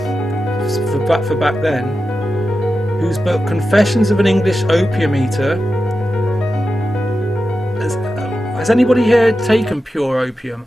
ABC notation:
X:1
M:3/4
L:1/16
Q:1/4=111
K:G#m
V:1 name="Grand piano"
f G f B G B A f B A c d | f G f B G B A f B A c d | f G f B G B A f B A c d | f G f B z B A f B A c d |
f G f B z B A f B A c d | f G f B z B A f B A z d |]
V:2 name="Marimba"
C z D z F G z A z F z2 | C z D z F G z A z F z2 | C z D z F G z A z F z2 | C z D z F G z3 F z2 |
C z D z F G z3 F z2 | C z3 F G z3 F z2 |]
V:3 name="Cello" clef=bass
G,,12- | G,,12- | G,,12- | G,,12- |
G,,12- | G,,12 |]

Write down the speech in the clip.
for back for back then whose book Confessions of an English Opium Eater. Has, uh, has anybody here taken pure opium?